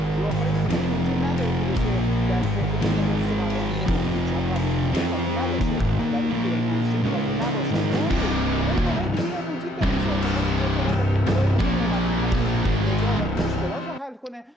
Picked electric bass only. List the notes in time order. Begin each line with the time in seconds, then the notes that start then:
0.00 G#1
0.31 G#1
0.70 F1
1.77 A#1
2.43 G#1
2.62 G#1
2.82 G#1
3.88 F1
4.93 F2
5.61 D#2
5.81 G#1
8.11 C1
8.77 D#1
8.96 C1
9.15 muted picked electric bass stroke
9.84 C1
10.88 C1
11.27 C1
11.61 A#1
12.65 G#1
13.17 C1